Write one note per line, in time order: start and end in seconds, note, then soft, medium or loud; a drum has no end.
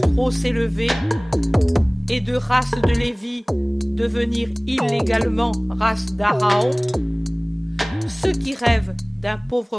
0.03 1.02 A1 loud
0.03 kick loud
0.03 closed hi-hat medium
0.35 closed hi-hat medium
0.89 clap loud
0.89 closed hi-hat medium
1.00 1.18 A2 loud
1.11 cross-stick medium
1.11 closed hi-hat medium
1.16 1.32 A1 loud
1.33 1.53 A1 loud
1.33 closed hi-hat medium
1.43 closed hi-hat medium
1.54 1.75 E2 loud
1.54 kick loud
1.54 closed hi-hat soft
1.61 closed hi-hat medium
1.68 closed hi-hat medium
1.76 2.53 D1 loud
1.76 kick loud
1.76 closed hi-hat medium
2.08 closed hi-hat medium
2.51 2.82 F#1 loud
2.62 closed hi-hat medium
2.73 cross-stick medium
2.84 3.04 F#1 loud
2.84 kick medium
2.84 cross-stick medium
2.95 closed hi-hat medium
3.48 4.74 C#2 loud
3.48 closed hi-hat medium
3.81 closed hi-hat medium
4.35 closed hi-hat medium
4.56 closed hi-hat medium
4.78 4.99 C#3 loud
4.78 closed hi-hat medium
4.89 closed hi-hat medium
4.99 5.20 C#2 loud
4.99 closed hi-hat soft
5.07 closed hi-hat medium
5.14 closed hi-hat medium
5.21 6.25 B1 loud
5.21 closed hi-hat medium
5.53 closed hi-hat medium
6.07 closed hi-hat medium
6.29 6.91 B2 loud
6.40 closed hi-hat medium
6.50 clap loud
6.61 closed hi-hat medium
6.72 closed hi-hat soft
6.78 closed hi-hat medium
6.83 closed hi-hat medium
6.88 closed hi-hat medium
6.94 7.92 A1 loud
6.94 closed hi-hat medium
7.26 closed hi-hat medium
7.80 clap loud
7.80 closed hi-hat medium
7.91 8.09 A2 loud
8.01 closed hi-hat medium
8.07 8.22 A1 medium
8.23 8.44 A1 loud
8.23 closed hi-hat medium
8.34 closed hi-hat medium
8.45 closed hi-hat soft
8.52 closed hi-hat medium
8.59 closed hi-hat medium
8.66 9.43 D1 loud
8.66 kick loud
8.66 closed hi-hat medium
8.99 closed hi-hat medium
9.42 9.51 F#1 loud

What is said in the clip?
trop s'élever et de race de Lévi devenir illégalement race d'Araon? Ceux qui rêvent d'un pauvre